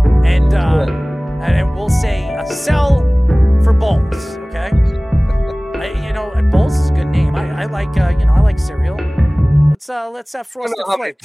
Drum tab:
HH |x-x-x-x-x-x-x-x-|x-x-x-x-x-x-x-x-|----------------|
SD |----o-------o---|----o-------o---|----o-------or--|
BD |o--o---o-o---oo-|o--o---o-o------|o--o---o-o---oo-|